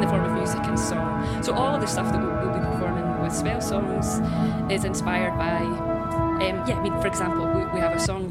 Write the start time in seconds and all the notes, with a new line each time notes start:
Already playing: A1 A2 B2 E3 A3 D4
4.91 A1 A2 B2 E4 E5
5.85 E3
6.62 A3